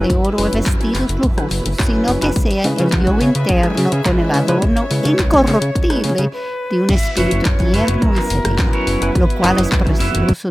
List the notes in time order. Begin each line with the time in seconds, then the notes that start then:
Already playing: E4 F#4 B4
0.10 F#2, kick, closed hi-hat
0.25 closed hi-hat
0.37 F#1 F#3 C#4 E4 B4, open hi-hat
0.53 F#1, closed hi-hat
0.66 F#2, kick, clap, closed hi-hat
0.80 F#3 C#4 E4 C#5, closed hi-hat
0.94 F#1, clap, open hi-hat
1.09 F#1, closed hi-hat
1.23 F#2, kick, closed hi-hat
1.37 F#3 C#4 E4 B4, cross-stick, closed hi-hat
1.51 F#1, open hi-hat
1.66 F#1, closed hi-hat
1.79 F#2 F#3 C#4 E4 B4, kick, clap, closed hi-hat
2.08 F#1, open hi-hat
2.22 F#1 F#3 C#4 E4 B4, closed hi-hat
2.36 C#2 C#4 G#4 E5, kick, closed hi-hat
2.51 closed hi-hat
2.64 C#3 G#3 C#4 E4 B4, open hi-hat
2.78 C#3, closed hi-hat
2.92 C#2 F#4, kick, clap, closed hi-hat
3.07 G#3 C#4 E4 C#5, kick, closed hi-hat
3.21 C#3 C#5, open hi-hat
3.35 C#3 B4, closed hi-hat
3.49 C#2 G#4, kick, closed hi-hat
3.63 G#3 C#4 E4 B4, cross-stick, closed hi-hat
3.77 C#3, open hi-hat
3.92 C#3 G#4, closed hi-hat
4.05 C#2 G#3 C#4 E4 B4, kick, clap, closed hi-hat
4.34 C#3 C#5, open hi-hat
4.48 C#3 G#3 C#4 E4 B4, closed hi-hat
4.62 C#2 C#5, kick, closed hi-hat
4.77 closed hi-hat
4.90 C#3 G#3 C#4 E4 B4, open hi-hat
5.05 C#3, closed hi-hat
5.19 C#2, kick, clap, closed hi-hat
5.33 G#3 C#4 E4 C#5, kick, closed hi-hat
5.47 C#3, clap, open hi-hat
5.61 C#3, closed hi-hat
5.75 C#2, kick, closed hi-hat
5.89 G#3 C#4 E4 B4, cross-stick, closed hi-hat
6.04 C#3, open hi-hat
6.18 C#3, closed hi-hat
6.33 B4
6.88 F#2 B3 E4 F#4 E5, kick, closed hi-hat, crash
7.03 closed hi-hat
7.17 F#1 F#3 C#4 E4 F#4 B4 C#5 E5, open hi-hat
7.31 F#1, closed hi-hat
7.45 F#2 C#5, kick, clap, closed hi-hat
7.59 F#3 C#4 E4 C#5, muted clean electric guitar stroke, kick, closed hi-hat
7.73 F#1 E4 F#4 B4 C#5, open hi-hat
7.88 F#1, closed hi-hat
8.02 F#2 A#4, kick, closed hi-hat
8.16 F#3 C#4 E4 B4, clap, closed hi-hat
8.30 F#1, open hi-hat
8.45 F#1, cross-stick, closed hi-hat
8.58 F#2 F#3 C#4 E4 B4, kick, clap, closed hi-hat
8.73 E4 F#4 B4 C#5, closed hi-hat
8.87 F#1 B4, open hi-hat
9.01 F#1 F#3 C#4 E4 B4, closed hi-hat
9.15 F#2, kick, closed hi-hat
9.30 closed hi-hat
9.43 F#1 F#3 C#4 E4 F#4 B4 D#5, clap, open hi-hat
9.58 F#1, closed hi-hat
9.72 F#2, kick, clap, closed hi-hat
9.86 F#3 C#4 E4 C#5, muted clean electric guitar stroke, kick, closed hi-hat
9.99 F#1 E4 F#4 B4 E5, open hi-hat
10.14 F#1, closed hi-hat
10.29 F#2, kick, closed hi-hat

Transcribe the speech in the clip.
de oro y vestidos lujosos, sino que sea el yo interno con el adorno incorruptible de un espíritu tierno y sereno, lo cual es precioso